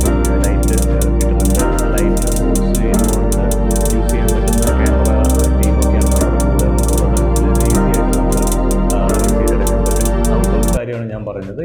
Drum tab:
HH |x---x---x---xxxxx---x---x---xxxx|x---x---x---xxxxx---x---x---xxxx|x---x---x---xxxxx---x---x---xxxx|x---x---x---xxxxx---x---x---xxxx|

HH |x---x---x---xxxxx---x---x---xxxx|x---x---x---xxxxx---x---x---xxxx|x---x---x---xxxxx---x---x---xxx-|